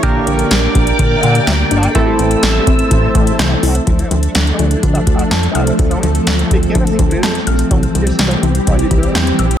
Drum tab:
HH |x-xxx-xxx-xxx-xx|x-xxx-xxx-xxx-ox|xxxxxxxxxxxxxxxx|xxxxxxxxxxxxxxxx|
SD |----o-------o---|----o-------o---|----o-------o---|----o-------o---|
BD |o-----o-o-------|o-----o-o-o-----|o-------o-o-----|o-----o-o-o-----|

HH |xxxxxxxxxxxxxxxx|
SD |----o-------o---|
BD |o-------o-o-----|